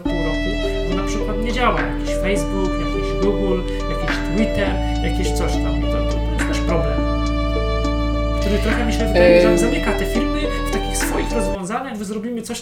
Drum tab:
HH |-x-x-x-x|-x-x-x-x|-x-x-x-x|-x-x-x-x|
CP |------x-|------x-|------x-|------x-|

HH |-x-x-x-x|
CP |------x-|